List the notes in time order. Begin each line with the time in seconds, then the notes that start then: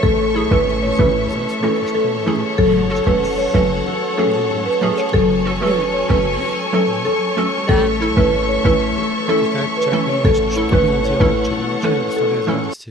Already playing: C#4 E4 A4 C#5 E5 C#6
0.03 A1 A3 A4
0.35 E4 G#4
0.51 G#1 E3 A3 C#4 E4 A4 B4
0.67 C#4
0.83 C#5
0.99 A1 E3 A3 C#4 E4 A4 B4
1.31 A4
1.62 E3 A3 C#4 E4 F#4 A4
1.94 A4
2.26 E3 A3 C#4 E4 G#4
2.58 F#1 F#3 A4 F#5 C#6
2.90 F#4 A4
3.06 E1 F#3 A3 C#4 F#4 A4 B4
3.22 C#4
3.38 C#5
3.53 F#1 F#3 A3 C#4 F#4 A4 B4
3.86 A4
4.17 F#3 A3 C#4 F#4 G#4 A4
4.50 A4
4.66 B4
4.81 F#3 A3 C#4 F#4 G#4
4.98 C#5
5.13 F#1 F#3 A4 G#5
5.45 F#4 A4
5.61 E1 F#3 A3 C#4 F#4 A4 B4
5.78 C#4
5.94 C#5
6.09 F#1 F#3 A3 C#4 F#4 A4 B4
6.42 A4
6.73 F#3 A3 C#4 F#4 A4
7.05 A4
7.37 F#3 A3 C#4 F#4 A4
7.69 A1 A3 A4 E5
8.01 E4 A4
8.16 G#1 E3 A3 C#4 E4 A4 B4
8.33 C#4
8.49 C#5
8.64 A1 E3 A3 C#4 E4 A4 B4
8.97 A4
9.28 E3 A3 C#4 E4 A4
9.61 A4
9.77 B4
9.92 E3 A3 C#4 E4 A4
10.09 C#5
10.24 A1 A3 A4 F#5
10.56 E4 A4
10.72 G#1 E3 A3 C#4 E4 B4
10.88 C#4
11.05 C#5
11.20 A1 E3 A3 C#4 E4 A4 B4
11.52 A4
11.83 E3 A3 C#4 E4 A4 B4
12.16 A4
12.47 E3 A3 C#4 E4 A4